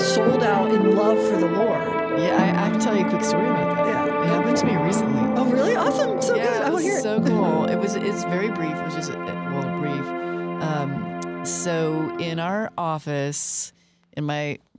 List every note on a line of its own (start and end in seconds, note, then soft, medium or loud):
0.00 0.23 F2 soft
0.00 0.24 F2 soft
0.00 0.29 G3 soft
0.00 0.28 G4 soft
0.00 0.30 G4 soft
0.00 0.30 C5 soft
0.00 0.30 G5 soft
0.26 2.35 E2 soft
0.26 2.39 E2 soft
0.26 1.34 A4 medium
0.53 0.96 A3 soft
0.80 1.23 E4 soft
1.06 1.49 C5 soft
1.34 2.38 E4 medium
1.34 1.76 A4 soft
1.59 2.02 E5 soft
1.86 2.28 A4 soft
2.12 2.39 C5 soft
2.38 4.59 F2 soft
2.38 5.86 D4 medium
2.65 3.10 A3 soft
2.93 3.37 D4 soft
3.21 3.66 A4 soft
3.50 3.95 D4 soft
3.78 4.24 D5 soft
4.06 4.52 A4 soft
4.34 4.63 D4 soft
4.63 7.15 E2 soft
4.63 6.94 E2 soft
4.91 5.41 A3 soft
5.21 5.72 C4 soft
5.52 6.04 A4 soft
5.86 6.39 C4 soft
6.18 6.73 C5 soft
6.50 7.05 A4 soft
6.84 7.18 C4 soft
7.18 12.09 F2 soft
7.18 12.11 F2 soft
7.18 12.11 F4 soft
7.25 12.16 F3 soft
7.32 12.23 A3 soft
7.39 12.30 C4 soft
7.46 12.38 A4 soft
7.53 12.45 C5 soft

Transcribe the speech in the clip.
sold out in love for the Lord. yeah, I, I have to tell you a quick story about that. Yeah, it happened to me recently. Oh, really? Awesome. So yeah, good. I It hear it. so cool. It was it's very brief. It was just uh, well, brief. Um, so in our office, in my